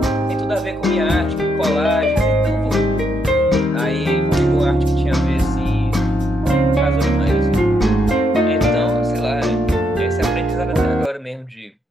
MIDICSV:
0, 0, Header, 1, 6, 480
1, 0, Start_track
1, 0, Tempo, 536673
1, 26, Time_signature, 4, 2, 24, 8
1, 9888, End_track
2, 0, Start_track
2, 0, Title_t, "Tine electric piano"
2, 0, Program_c, 0, 4
2, 0, Control_c, 0, 64, 127
2, 0, Note_on_c, 0, 63, 54
2, 15, Note_on_c, 0, 67, 52
2, 33, Note_on_c, 0, 72, 48
2, 38, Control_c, 0, 64, 0
2, 51, Note_on_c, 0, 79, 59
2, 188, Control_c, 0, 64, 127
2, 1895, Note_off_c, 0, 63, 0
2, 1903, Note_off_c, 0, 67, 0
2, 1909, Note_on_c, 0, 63, 49
2, 1913, Note_off_c, 0, 72, 0
2, 1921, Note_off_c, 0, 79, 0
2, 1930, Note_on_c, 0, 80, 46
2, 1949, Note_on_c, 0, 72, 42
2, 1965, Note_on_c, 0, 75, 55
2, 3810, Note_off_c, 0, 63, 0
2, 3821, Note_off_c, 0, 80, 0
2, 3830, Note_off_c, 0, 72, 0
2, 3836, Note_on_c, 0, 63, 50
2, 3838, Note_off_c, 0, 75, 0
2, 3856, Note_on_c, 0, 72, 45
2, 3871, Note_on_c, 0, 61, 43
2, 3874, Control_c, 0, 64, 0
2, 3890, Note_on_c, 0, 77, 48
2, 4034, Control_c, 0, 64, 127
2, 5733, Note_off_c, 0, 63, 0
2, 5743, Note_off_c, 0, 72, 0
2, 5751, Note_off_c, 0, 61, 0
2, 5754, Note_on_c, 0, 63, 47
2, 5760, Note_off_c, 0, 77, 0
2, 5775, Note_on_c, 0, 72, 42
2, 5793, Note_on_c, 0, 61, 45
2, 5808, Note_on_c, 0, 77, 51
2, 7179, Note_off_c, 0, 63, 0
2, 7189, Note_off_c, 0, 72, 0
2, 7199, Note_off_c, 0, 61, 0
2, 7206, Note_off_c, 0, 77, 0
2, 7227, Note_on_c, 0, 69, 37
2, 7235, Control_c, 0, 64, 0
2, 7236, Note_on_c, 0, 77, 48
2, 7387, Control_c, 0, 64, 127
2, 7681, Note_on_c, 0, 62, 46
2, 7684, Note_off_c, 0, 69, 0
2, 7695, Note_on_c, 0, 69, 44
2, 7709, Note_off_c, 0, 77, 0
2, 7713, Control_c, 0, 64, 0
2, 7715, Note_on_c, 0, 58, 41
2, 7734, Note_on_c, 0, 77, 52
2, 7871, Control_c, 0, 64, 127
2, 9102, Note_off_c, 0, 62, 0
2, 9109, Note_off_c, 0, 69, 0
2, 9120, Note_off_c, 0, 58, 0
2, 9129, Note_off_c, 0, 77, 0
2, 9132, Note_on_c, 0, 62, 46
2, 9143, Note_on_c, 0, 68, 40
2, 9154, Control_c, 0, 64, 0
2, 9154, Note_on_c, 0, 70, 40
2, 9158, Note_on_c, 0, 77, 49
2, 9302, Control_c, 0, 64, 127
2, 9595, Note_on_c, 0, 63, 59
2, 9599, Note_off_c, 0, 70, 0
2, 9610, Note_on_c, 0, 70, 51
2, 9617, Note_off_c, 0, 62, 0
2, 9622, Note_off_c, 0, 68, 0
2, 9628, Note_on_c, 0, 72, 52
2, 9630, Note_off_c, 0, 77, 0
2, 9632, Control_c, 0, 64, 0
2, 9645, Note_on_c, 0, 78, 58
2, 9761, Control_c, 0, 64, 127
2, 9888, Note_off_c, 0, 63, 0
2, 9888, Note_off_c, 0, 70, 0
2, 9888, Note_off_c, 0, 72, 0
2, 9888, Note_off_c, 0, 78, 0
2, 9888, End_track
3, 0, Start_track
3, 0, Title_t, "Hollow-body jazz guitar"
3, 0, Program_c, 1, 26
3, 763, Note_on_c, 1, 65, 56
3, 987, Note_off_c, 1, 65, 0
3, 1014, Note_on_c, 1, 63, 67
3, 1232, Note_off_c, 1, 63, 0
3, 1249, Note_on_c, 1, 67, 74
3, 1470, Note_off_c, 1, 67, 0
3, 1496, Note_on_c, 1, 70, 58
3, 1636, Note_off_c, 1, 70, 0
3, 1656, Note_on_c, 1, 75, 78
3, 1796, Note_off_c, 1, 75, 0
3, 1814, Note_on_c, 1, 74, 78
3, 1955, Note_off_c, 1, 74, 0
3, 1973, Note_on_c, 1, 72, 65
3, 2192, Note_off_c, 1, 72, 0
3, 2205, Note_on_c, 1, 63, 39
3, 2428, Note_off_c, 1, 63, 0
3, 2456, Note_on_c, 1, 67, 69
3, 2673, Note_off_c, 1, 67, 0
3, 2678, Note_on_c, 1, 70, 66
3, 2904, Note_off_c, 1, 70, 0
3, 2929, Note_on_c, 1, 72, 87
3, 3150, Note_off_c, 1, 72, 0
3, 3167, Note_on_c, 1, 70, 69
3, 3389, Note_off_c, 1, 70, 0
3, 3412, Note_on_c, 1, 68, 57
3, 3631, Note_off_c, 1, 68, 0
3, 3640, Note_on_c, 1, 67, 82
3, 3865, Note_off_c, 1, 67, 0
3, 3896, Note_on_c, 1, 65, 66
3, 4564, Note_off_c, 1, 65, 0
3, 5813, Note_on_c, 1, 60, 58
3, 5817, Note_on_c, 1, 72, 63
3, 6031, Note_off_c, 1, 72, 0
3, 6032, Note_off_c, 1, 60, 0
3, 6053, Note_on_c, 1, 61, 80
3, 6056, Note_on_c, 1, 73, 83
3, 6271, Note_off_c, 1, 73, 0
3, 6272, Note_off_c, 1, 61, 0
3, 6298, Note_on_c, 1, 70, 69
3, 6299, Note_on_c, 1, 58, 65
3, 6513, Note_off_c, 1, 70, 0
3, 6514, Note_off_c, 1, 58, 0
3, 6527, Note_on_c, 1, 67, 70
3, 6531, Note_on_c, 1, 55, 50
3, 6748, Note_off_c, 1, 67, 0
3, 6750, Note_off_c, 1, 55, 0
3, 6772, Note_on_c, 1, 53, 49
3, 6777, Note_on_c, 1, 65, 66
3, 6991, Note_off_c, 1, 53, 0
3, 6991, Note_off_c, 1, 65, 0
3, 7003, Note_on_c, 1, 56, 55
3, 7008, Note_on_c, 1, 68, 67
3, 7226, Note_off_c, 1, 56, 0
3, 7226, Note_off_c, 1, 68, 0
3, 7252, Note_on_c, 1, 72, 66
3, 7256, Note_on_c, 1, 60, 56
3, 7470, Note_off_c, 1, 72, 0
3, 7473, Note_off_c, 1, 60, 0
3, 7474, Note_on_c, 1, 75, 88
3, 7483, Note_on_c, 1, 63, 70
3, 7701, Note_off_c, 1, 75, 0
3, 7706, Note_off_c, 1, 63, 0
3, 7729, Note_on_c, 1, 74, 79
3, 7735, Note_on_c, 1, 62, 68
3, 8163, Note_off_c, 1, 74, 0
3, 8166, Note_off_c, 1, 62, 0
3, 8697, Note_on_c, 1, 69, 67
3, 8913, Note_off_c, 1, 69, 0
3, 8917, Note_on_c, 1, 67, 67
3, 9142, Note_off_c, 1, 67, 0
3, 9170, Note_on_c, 1, 68, 67
3, 9389, Note_off_c, 1, 68, 0
3, 9888, End_track
4, 0, Start_track
4, 0, Title_t, "Nylon-string guitar"
4, 0, Program_c, 2, 24
4, 0, Note_on_c, 2, 60, 61
4, 0, Note_on_c, 2, 63, 59
4, 0, Note_on_c, 2, 67, 62
4, 29, Note_on_c, 2, 44, 45
4, 467, Note_off_c, 2, 60, 0
4, 468, Note_off_c, 2, 63, 0
4, 471, Note_off_c, 2, 67, 0
4, 744, Note_on_c, 2, 55, 61
4, 750, Note_on_c, 2, 60, 53
4, 754, Note_on_c, 2, 63, 61
4, 963, Note_off_c, 2, 44, 0
4, 988, Note_on_c, 2, 51, 50
4, 1426, Note_off_c, 2, 55, 0
4, 1429, Note_off_c, 2, 60, 0
4, 1430, Note_off_c, 2, 63, 0
4, 1469, Note_on_c, 2, 55, 46
4, 1474, Note_on_c, 2, 60, 46
4, 1479, Note_on_c, 2, 63, 56
4, 1922, Note_off_c, 2, 51, 0
4, 1947, Note_on_c, 2, 44, 44
4, 2389, Note_off_c, 2, 55, 0
4, 2390, Note_off_c, 2, 60, 0
4, 2393, Note_off_c, 2, 63, 0
4, 2423, Note_on_c, 2, 55, 54
4, 2425, Note_on_c, 2, 60, 54
4, 2432, Note_on_c, 2, 63, 62
4, 2881, Note_off_c, 2, 44, 0
4, 2901, Note_off_c, 2, 55, 0
4, 2901, Note_off_c, 2, 60, 0
4, 2905, Note_off_c, 2, 63, 0
4, 2906, Note_on_c, 2, 51, 51
4, 3142, Note_on_c, 2, 55, 61
4, 3146, Note_on_c, 2, 60, 60
4, 3152, Note_on_c, 2, 63, 64
4, 3584, Note_off_c, 2, 55, 0
4, 3586, Note_off_c, 2, 60, 0
4, 3589, Note_off_c, 2, 63, 0
4, 3620, Note_on_c, 2, 53, 53
4, 3626, Note_on_c, 2, 60, 57
4, 3632, Note_on_c, 2, 63, 61
4, 3841, Note_off_c, 2, 51, 0
4, 3857, Note_on_c, 2, 49, 46
4, 4545, Note_off_c, 2, 53, 0
4, 4545, Note_off_c, 2, 60, 0
4, 4546, Note_off_c, 2, 63, 0
4, 4571, Note_on_c, 2, 53, 60
4, 4576, Note_on_c, 2, 60, 58
4, 4581, Note_on_c, 2, 63, 60
4, 4796, Note_off_c, 2, 49, 0
4, 4827, Note_on_c, 2, 44, 51
4, 5259, Note_off_c, 2, 53, 0
4, 5260, Note_off_c, 2, 60, 0
4, 5264, Note_off_c, 2, 63, 0
4, 5314, Note_on_c, 2, 53, 51
4, 5316, Note_on_c, 2, 60, 46
4, 5320, Note_on_c, 2, 63, 58
4, 5761, Note_off_c, 2, 44, 0
4, 5777, Note_on_c, 2, 49, 50
4, 6230, Note_off_c, 2, 53, 0
4, 6230, Note_off_c, 2, 60, 0
4, 6233, Note_off_c, 2, 63, 0
4, 6264, Note_on_c, 2, 53, 52
4, 6270, Note_on_c, 2, 60, 55
4, 6277, Note_on_c, 2, 63, 62
4, 6716, Note_off_c, 2, 49, 0
4, 6741, Note_on_c, 2, 44, 53
4, 6945, Note_off_c, 2, 53, 0
4, 6948, Note_off_c, 2, 60, 0
4, 6950, Note_off_c, 2, 63, 0
4, 6976, Note_on_c, 2, 57, 66
4, 6980, Note_on_c, 2, 63, 56
4, 6986, Note_on_c, 2, 66, 60
4, 7198, Note_off_c, 2, 44, 0
4, 7421, Note_off_c, 2, 57, 0
4, 7423, Note_off_c, 2, 63, 0
4, 7425, Note_off_c, 2, 66, 0
4, 7460, Note_on_c, 2, 57, 56
4, 7465, Note_on_c, 2, 62, 53
4, 7471, Note_on_c, 2, 65, 64
4, 7703, Note_on_c, 2, 46, 46
4, 8383, Note_off_c, 2, 57, 0
4, 8386, Note_off_c, 2, 62, 0
4, 8387, Note_off_c, 2, 65, 0
4, 8418, Note_on_c, 2, 57, 64
4, 8426, Note_on_c, 2, 62, 65
4, 8430, Note_on_c, 2, 65, 58
4, 8639, Note_off_c, 2, 46, 0
4, 8664, Note_on_c, 2, 41, 53
4, 9102, Note_off_c, 2, 57, 0
4, 9106, Note_off_c, 2, 62, 0
4, 9106, Note_off_c, 2, 65, 0
4, 9119, Note_off_c, 2, 41, 0
4, 9142, Note_on_c, 2, 56, 52
4, 9145, Note_on_c, 2, 62, 52
4, 9150, Note_on_c, 2, 65, 48
4, 9603, Note_off_c, 2, 56, 0
4, 9605, Note_off_c, 2, 62, 0
4, 9605, Note_off_c, 2, 65, 0
4, 9621, Note_on_c, 2, 51, 50
4, 9627, Note_on_c, 2, 58, 53
4, 9630, Note_on_c, 2, 60, 47
4, 9634, Note_on_c, 2, 66, 55
4, 9888, Note_off_c, 2, 51, 0
4, 9888, Note_off_c, 2, 58, 0
4, 9888, Note_off_c, 2, 60, 0
4, 9888, Note_off_c, 2, 66, 0
4, 9888, End_track
5, 0, Start_track
5, 0, Title_t, "Upright bass"
5, 0, Program_c, 3, 32
5, 23, Note_on_c, 3, 32, 84
5, 948, Note_off_c, 3, 32, 0
5, 984, Note_on_c, 3, 39, 80
5, 1208, Note_off_c, 3, 39, 0
5, 1227, Note_on_c, 3, 39, 72
5, 1910, Note_off_c, 3, 39, 0
5, 1943, Note_on_c, 3, 32, 92
5, 2868, Note_off_c, 3, 32, 0
5, 2905, Note_on_c, 3, 39, 84
5, 3128, Note_off_c, 3, 39, 0
5, 3147, Note_on_c, 3, 39, 83
5, 3829, Note_off_c, 3, 39, 0
5, 3864, Note_on_c, 3, 37, 103
5, 4788, Note_off_c, 3, 37, 0
5, 4823, Note_on_c, 3, 32, 80
5, 5046, Note_off_c, 3, 32, 0
5, 5055, Note_on_c, 3, 32, 76
5, 5743, Note_off_c, 3, 32, 0
5, 5785, Note_on_c, 3, 37, 90
5, 6708, Note_off_c, 3, 37, 0
5, 6741, Note_on_c, 3, 32, 83
5, 6965, Note_off_c, 3, 32, 0
5, 6983, Note_on_c, 3, 32, 74
5, 7206, Note_off_c, 3, 32, 0
5, 7219, Note_on_c, 3, 41, 82
5, 7667, Note_off_c, 3, 41, 0
5, 7702, Note_on_c, 3, 34, 97
5, 8626, Note_off_c, 3, 34, 0
5, 8661, Note_on_c, 3, 41, 89
5, 8885, Note_off_c, 3, 41, 0
5, 8902, Note_on_c, 3, 41, 75
5, 9125, Note_off_c, 3, 41, 0
5, 9140, Note_on_c, 3, 34, 92
5, 9587, Note_off_c, 3, 34, 0
5, 9623, Note_on_c, 3, 39, 89
5, 9888, Note_off_c, 3, 39, 0
5, 9888, End_track
6, 0, Start_track
6, 0, Title_t, "Drums"
6, 20, Note_on_c, 9, 82, 62
6, 22, Note_on_c, 9, 37, 51
6, 22, Note_on_c, 9, 42, 37
6, 24, Note_on_c, 9, 36, 48
6, 109, Note_off_c, 9, 82, 0
6, 112, Note_off_c, 9, 37, 0
6, 112, Note_off_c, 9, 42, 0
6, 114, Note_off_c, 9, 36, 0
6, 258, Note_on_c, 9, 82, 24
6, 267, Note_on_c, 9, 42, 26
6, 347, Note_off_c, 9, 82, 0
6, 356, Note_off_c, 9, 42, 0
6, 500, Note_on_c, 9, 82, 48
6, 507, Note_on_c, 9, 42, 37
6, 589, Note_off_c, 9, 82, 0
6, 597, Note_off_c, 9, 42, 0
6, 743, Note_on_c, 9, 37, 58
6, 743, Note_on_c, 9, 42, 25
6, 745, Note_on_c, 9, 82, 24
6, 832, Note_off_c, 9, 37, 0
6, 832, Note_off_c, 9, 42, 0
6, 835, Note_off_c, 9, 82, 0
6, 980, Note_on_c, 9, 82, 66
6, 983, Note_on_c, 9, 36, 51
6, 984, Note_on_c, 9, 42, 35
6, 1069, Note_off_c, 9, 82, 0
6, 1072, Note_off_c, 9, 36, 0
6, 1073, Note_off_c, 9, 42, 0
6, 1221, Note_on_c, 9, 82, 26
6, 1225, Note_on_c, 9, 42, 22
6, 1310, Note_off_c, 9, 82, 0
6, 1314, Note_off_c, 9, 42, 0
6, 1455, Note_on_c, 9, 82, 56
6, 1457, Note_on_c, 9, 37, 56
6, 1457, Note_on_c, 9, 42, 42
6, 1545, Note_off_c, 9, 82, 0
6, 1547, Note_off_c, 9, 37, 0
6, 1547, Note_off_c, 9, 42, 0
6, 1697, Note_on_c, 9, 82, 25
6, 1703, Note_on_c, 9, 42, 22
6, 1786, Note_off_c, 9, 82, 0
6, 1792, Note_off_c, 9, 42, 0
6, 1937, Note_on_c, 9, 82, 59
6, 1943, Note_on_c, 9, 36, 55
6, 1943, Note_on_c, 9, 42, 34
6, 2027, Note_off_c, 9, 82, 0
6, 2032, Note_off_c, 9, 42, 0
6, 2033, Note_off_c, 9, 36, 0
6, 2176, Note_on_c, 9, 82, 23
6, 2187, Note_on_c, 9, 42, 26
6, 2266, Note_off_c, 9, 82, 0
6, 2276, Note_off_c, 9, 42, 0
6, 2420, Note_on_c, 9, 82, 53
6, 2424, Note_on_c, 9, 37, 55
6, 2424, Note_on_c, 9, 42, 40
6, 2510, Note_off_c, 9, 82, 0
6, 2514, Note_off_c, 9, 37, 0
6, 2514, Note_off_c, 9, 42, 0
6, 2664, Note_on_c, 9, 82, 24
6, 2665, Note_on_c, 9, 42, 25
6, 2754, Note_off_c, 9, 42, 0
6, 2754, Note_off_c, 9, 82, 0
6, 2904, Note_on_c, 9, 42, 41
6, 2905, Note_on_c, 9, 36, 48
6, 2905, Note_on_c, 9, 82, 65
6, 2994, Note_off_c, 9, 36, 0
6, 2994, Note_off_c, 9, 42, 0
6, 2994, Note_off_c, 9, 82, 0
6, 3143, Note_on_c, 9, 37, 52
6, 3143, Note_on_c, 9, 42, 27
6, 3144, Note_on_c, 9, 82, 23
6, 3233, Note_off_c, 9, 37, 0
6, 3233, Note_off_c, 9, 42, 0
6, 3233, Note_off_c, 9, 82, 0
6, 3382, Note_on_c, 9, 82, 65
6, 3386, Note_on_c, 9, 42, 44
6, 3472, Note_off_c, 9, 82, 0
6, 3475, Note_off_c, 9, 42, 0
6, 3622, Note_on_c, 9, 42, 24
6, 3626, Note_on_c, 9, 82, 26
6, 3711, Note_off_c, 9, 42, 0
6, 3716, Note_off_c, 9, 82, 0
6, 3863, Note_on_c, 9, 82, 62
6, 3864, Note_on_c, 9, 36, 49
6, 3864, Note_on_c, 9, 37, 52
6, 3864, Note_on_c, 9, 42, 35
6, 3952, Note_off_c, 9, 82, 0
6, 3953, Note_off_c, 9, 36, 0
6, 3954, Note_off_c, 9, 37, 0
6, 3954, Note_off_c, 9, 42, 0
6, 4105, Note_on_c, 9, 82, 28
6, 4110, Note_on_c, 9, 42, 30
6, 4194, Note_off_c, 9, 82, 0
6, 4200, Note_off_c, 9, 42, 0
6, 4342, Note_on_c, 9, 82, 55
6, 4351, Note_on_c, 9, 42, 43
6, 4432, Note_off_c, 9, 82, 0
6, 4440, Note_off_c, 9, 42, 0
6, 4579, Note_on_c, 9, 82, 22
6, 4587, Note_on_c, 9, 37, 57
6, 4587, Note_on_c, 9, 42, 26
6, 4668, Note_off_c, 9, 82, 0
6, 4677, Note_off_c, 9, 37, 0
6, 4677, Note_off_c, 9, 42, 0
6, 4820, Note_on_c, 9, 82, 62
6, 4825, Note_on_c, 9, 36, 53
6, 4826, Note_on_c, 9, 42, 38
6, 4909, Note_off_c, 9, 82, 0
6, 4914, Note_off_c, 9, 36, 0
6, 4916, Note_off_c, 9, 42, 0
6, 5062, Note_on_c, 9, 82, 26
6, 5069, Note_on_c, 9, 42, 23
6, 5152, Note_off_c, 9, 82, 0
6, 5158, Note_off_c, 9, 42, 0
6, 5303, Note_on_c, 9, 37, 58
6, 5303, Note_on_c, 9, 42, 37
6, 5303, Note_on_c, 9, 82, 60
6, 5393, Note_off_c, 9, 37, 0
6, 5393, Note_off_c, 9, 42, 0
6, 5393, Note_off_c, 9, 82, 0
6, 5544, Note_on_c, 9, 82, 27
6, 5548, Note_on_c, 9, 42, 24
6, 5633, Note_off_c, 9, 82, 0
6, 5637, Note_off_c, 9, 42, 0
6, 5781, Note_on_c, 9, 82, 63
6, 5784, Note_on_c, 9, 36, 47
6, 5785, Note_on_c, 9, 42, 37
6, 5871, Note_off_c, 9, 82, 0
6, 5873, Note_off_c, 9, 36, 0
6, 5875, Note_off_c, 9, 42, 0
6, 6019, Note_on_c, 9, 82, 27
6, 6027, Note_on_c, 9, 42, 27
6, 6108, Note_off_c, 9, 82, 0
6, 6117, Note_off_c, 9, 42, 0
6, 6260, Note_on_c, 9, 82, 56
6, 6266, Note_on_c, 9, 37, 54
6, 6266, Note_on_c, 9, 42, 34
6, 6350, Note_off_c, 9, 82, 0
6, 6355, Note_off_c, 9, 37, 0
6, 6355, Note_off_c, 9, 42, 0
6, 6499, Note_on_c, 9, 42, 23
6, 6501, Note_on_c, 9, 36, 49
6, 6506, Note_on_c, 9, 82, 25
6, 6589, Note_off_c, 9, 42, 0
6, 6590, Note_off_c, 9, 36, 0
6, 6595, Note_off_c, 9, 82, 0
6, 6741, Note_on_c, 9, 36, 54
6, 6741, Note_on_c, 9, 82, 65
6, 6742, Note_on_c, 9, 42, 36
6, 6830, Note_off_c, 9, 82, 0
6, 6831, Note_off_c, 9, 36, 0
6, 6832, Note_off_c, 9, 42, 0
6, 6980, Note_on_c, 9, 82, 23
6, 6982, Note_on_c, 9, 37, 48
6, 6982, Note_on_c, 9, 42, 22
6, 7070, Note_off_c, 9, 82, 0
6, 7071, Note_off_c, 9, 37, 0
6, 7071, Note_off_c, 9, 42, 0
6, 7219, Note_on_c, 9, 42, 44
6, 7222, Note_on_c, 9, 82, 62
6, 7309, Note_off_c, 9, 42, 0
6, 7312, Note_off_c, 9, 82, 0
6, 7462, Note_on_c, 9, 42, 26
6, 7463, Note_on_c, 9, 82, 25
6, 7552, Note_off_c, 9, 42, 0
6, 7552, Note_off_c, 9, 82, 0
6, 7698, Note_on_c, 9, 37, 53
6, 7698, Note_on_c, 9, 42, 39
6, 7701, Note_on_c, 9, 36, 50
6, 7702, Note_on_c, 9, 82, 64
6, 7788, Note_off_c, 9, 37, 0
6, 7788, Note_off_c, 9, 42, 0
6, 7791, Note_off_c, 9, 36, 0
6, 7791, Note_off_c, 9, 82, 0
6, 7942, Note_on_c, 9, 42, 27
6, 7942, Note_on_c, 9, 82, 26
6, 8031, Note_off_c, 9, 42, 0
6, 8032, Note_off_c, 9, 82, 0
6, 8183, Note_on_c, 9, 42, 36
6, 8183, Note_on_c, 9, 82, 57
6, 8272, Note_off_c, 9, 42, 0
6, 8273, Note_off_c, 9, 82, 0
6, 8422, Note_on_c, 9, 37, 52
6, 8422, Note_on_c, 9, 42, 26
6, 8422, Note_on_c, 9, 82, 23
6, 8511, Note_off_c, 9, 37, 0
6, 8511, Note_off_c, 9, 42, 0
6, 8511, Note_off_c, 9, 82, 0
6, 8663, Note_on_c, 9, 36, 54
6, 8663, Note_on_c, 9, 42, 39
6, 8665, Note_on_c, 9, 82, 59
6, 8752, Note_off_c, 9, 42, 0
6, 8753, Note_off_c, 9, 36, 0
6, 8754, Note_off_c, 9, 82, 0
6, 8903, Note_on_c, 9, 82, 24
6, 8904, Note_on_c, 9, 42, 26
6, 8993, Note_off_c, 9, 42, 0
6, 8993, Note_off_c, 9, 82, 0
6, 9143, Note_on_c, 9, 37, 62
6, 9143, Note_on_c, 9, 42, 45
6, 9144, Note_on_c, 9, 82, 64
6, 9232, Note_off_c, 9, 37, 0
6, 9232, Note_off_c, 9, 42, 0
6, 9233, Note_off_c, 9, 82, 0
6, 9380, Note_on_c, 9, 42, 25
6, 9385, Note_on_c, 9, 82, 27
6, 9470, Note_off_c, 9, 42, 0
6, 9474, Note_off_c, 9, 82, 0
6, 9619, Note_on_c, 9, 42, 38
6, 9622, Note_on_c, 9, 36, 53
6, 9622, Note_on_c, 9, 82, 63
6, 9709, Note_off_c, 9, 42, 0
6, 9711, Note_off_c, 9, 36, 0
6, 9712, Note_off_c, 9, 82, 0
6, 9888, End_track
0, 0, End_of_file